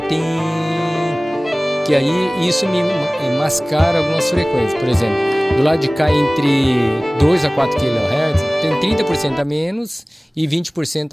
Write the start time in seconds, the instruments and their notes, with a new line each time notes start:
Already playing: bouzouki G2 D3 B3 D4, accordion D3 D4
0.02 fiddle G4
0.20 bouzouki D3 B3 D4, fiddle E4
0.37 bouzouki A2 F3 A3 D4, fiddle F4
0.76 bouzouki A2 F3 A3 D4
0.94 bouzouki A2 F3 A3 D4
1.33 bouzouki F3 A3 D4
1.46 fiddle E5
1.51 bouzouki G2 D3 B3 D4, fiddle D5
1.90 bouzouki G2 D3 B3 D4, fiddle C5
2.02 fiddle C5
2.08 bouzouki G2 D3 B3 D4, fiddle B4
2.47 bouzouki D3 B3 D4, fiddle C5
2.64 bouzouki A2 F3 A3 D4, fiddle D5
2.89 fiddle D5 E5
3.03 bouzouki A2 F3 A3 D4
3.14 fiddle C5 D5
3.22 bouzouki A2 F3 A3 D4
3.60 bouzouki F3 A3 D4
3.78 bouzouki A2 F3 A3 D4, accordion D3 D4, fiddle D5, bodhran
4.00 bodhran
4.17 bouzouki A2 F3 A3 D4, fiddle C5, bodhran
4.35 bouzouki A2 F3 A3 D4, fiddle A4, bodhran
4.58 fiddle G4, bodhran
4.74 bouzouki F3 A3 D4, fiddle F4
4.92 bouzouki A2 G3 C4 E4, fiddle G4, bodhran
5.14 bodhran
5.31 bouzouki A2 G3 C4 E4, bodhran
5.50 bouzouki A2 G3 C4 E4, bodhran
5.72 bodhran
5.88 bouzouki G3 C4 E4
6.06 bouzouki G2 E3 B3 E4, fiddle B4, bodhran
6.28 bodhran
6.45 bouzouki G2 E3 B3 E4, fiddle A4, bodhran
6.63 bouzouki G2 E3 B3 E4, fiddle G4, bodhran
6.85 bodhran
7.02 bouzouki E3 B3 E4, fiddle A4
7.14 fiddle A4
7.19 bouzouki G2 D3 B3 D4, fiddle G4, bodhran
7.42 bodhran
7.58 bouzouki G2 D3 B3 D4, fiddle B4, bodhran
7.76 bouzouki G2 D3 B3 D4, fiddle D5, bodhran
7.99 bodhran
8.15 bouzouki D3 B3 D4, bodhran
8.32 bouzouki G2 D3 B3 D4, accordion D3 D4, fiddle D5, bodhran
8.71 bouzouki G2 D3 B3 D4, fiddle B4, bodhran
8.90 bouzouki G2 D3 B3 D4, fiddle A4, bodhran
9.11 fiddle G4, bodhran
9.28 bouzouki D3 B3 D4, fiddle E4